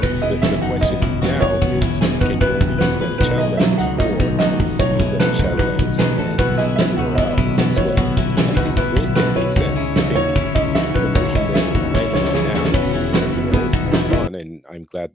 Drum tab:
CC |x---------------|----------------|----------------|----------------|
HH |--x-x-x-x-x-x-o-|x-x-x-x-x-x-x-o-|x-x-x-x-x-x-x-o-|x-x-x-x-x-x-x-o-|
SD |----o-------o---|--o-o-------o---|----o-------o---|----o-------o---|
BD |o-------o-o---o-|o-o---o-o-o-----|o-------o-o---o-|o-o---o-o-o-----|

CC |----------------|----------------|----------------|----------------|
HH |x-x-x-x-x-x-x-o-|x-x-x-x-x-x-x-o-|x-x-x-x-x-x-x-o-|x-x-x-x---------|
SD |--o-o-------o---|--o-o-------o---|----o-------o---|--o-o---o-ooo-oo|
BD |o-------o-o---o-|o-o---o-o-o-----|o-------o-o---o-|o-o---o-o-------|

CC |x---------------|
HH |--x-x-x-x-x-x-o-|
SD |----o-------o---|
BD |o-------o-o---o-|